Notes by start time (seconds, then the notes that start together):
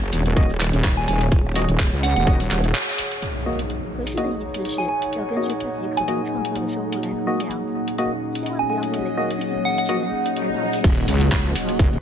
Already playing: F#1 G#4 C#5 F#5
0.13 D#1, open hi-hat, maracas
0.26 closed hi-hat, maracas
0.36 A#3 F#4 D#5, kick, closed hi-hat, maracas
0.50 D#1, maracas
0.60 clap, open hi-hat, maracas
0.73 D#1, closed hi-hat, maracas
0.84 kick, clap, closed hi-hat, maracas
0.97 G#5
1.07 D#1 G#5, open hi-hat, maracas
1.21 closed hi-hat, maracas
1.32 D#1, kick, closed hi-hat, maracas
1.55 A#3 F#4 D#5, open hi-hat, maracas
1.69 D#1, closed hi-hat, maracas
1.79 kick, clap, closed hi-hat, maracas
1.92 C#2, maracas
2.03 F#5, open hi-hat, maracas
2.15 D#1 F#5, closed hi-hat, maracas
2.27 A#3 F#4 D#5, kick, closed hi-hat, maracas
2.40 open hi-hat, maracas
2.51 D#1, clap, open hi-hat, maracas
2.64 closed hi-hat, maracas
2.75 clap, closed hi-hat, maracas
2.88 maracas
2.98 open hi-hat, maracas
3.11 closed hi-hat, maracas
3.22 A#3 D#4 F#4 D#5, closed hi-hat, impact
3.46 A#3 F#4 D#5
3.54 G#4
3.59 C#5, closed hi-hat
3.70 closed hi-hat
4.07 closed hi-hat
4.12 F#5
4.17 A#3 F#4 D#5, closed hi-hat
4.54 closed hi-hat
4.65 closed hi-hat
4.78 G#5
4.89 G#5
5.02 closed hi-hat
5.13 closed hi-hat
5.37 A#3 F#4 D#5
5.50 closed hi-hat
5.60 closed hi-hat
5.97 G#5, closed hi-hat
6.08 A#3 F#4 D#5, closed hi-hat
6.45 closed hi-hat
6.56 closed hi-hat
6.92 closed hi-hat
7.03 C#5, closed hi-hat
7.27 A#3 F#4 D#5
7.40 closed hi-hat
7.51 closed hi-hat
7.85 D#5, closed hi-hat
7.98 A#3 F#4 D#5, closed hi-hat
8.35 closed hi-hat
8.46 closed hi-hat
8.59 G#5
8.70 G#5
8.83 closed hi-hat
8.94 closed hi-hat
9.17 A#3 F#4 D#5
9.31 closed hi-hat
9.41 closed hi-hat
9.65 F#5
9.78 F#5, closed hi-hat
9.89 A#3 F#4 D#5, closed hi-hat, swell
10.26 closed hi-hat
10.36 closed hi-hat
10.73 closed hi-hat
10.84 D#1 A#3 F#4 D#5, kick, closed hi-hat, crash, ride, sub drop, maracas
11.08 C#2 C#5, open hi-hat, ride, maracas
11.21 closed hi-hat, maracas
11.32 C#2, kick, clap, closed hi-hat, ride, maracas
11.55 open hi-hat, ride, maracas
11.69 closed hi-hat, maracas
11.79 F#1, kick, closed hi-hat, ride, maracas
11.92 D#1, maracas